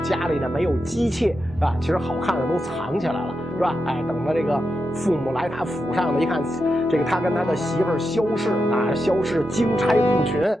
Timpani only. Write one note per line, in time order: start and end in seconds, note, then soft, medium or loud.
0.01 0.07 E2 soft
0.08 0.15 E2 soft
0.17 0.24 E2 soft
0.25 0.31 E2 soft
0.32 0.38 E2 soft
0.39 0.47 E2 soft
0.48 0.54 E2 soft
0.56 0.63 E2 soft
0.64 0.70 E2 soft
0.71 0.78 E2 medium
0.79 0.85 E2 medium
0.86 0.92 E2 medium
0.94 1.00 E2 medium
1.01 1.08 E2 medium
1.09 1.16 E2 medium
1.17 1.24 E2 medium
1.25 1.32 E2 medium
1.33 1.41 E2 medium
1.42 1.48 E2 medium
1.50 1.56 E2 medium
1.57 1.65 E2 medium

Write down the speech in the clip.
家里呢没有姬妾啊，其实好看的都藏起来了，是吧？哎，等到这个父母来他府上呢，一看，这个他跟他的媳妇萧氏，那萧氏金钗不群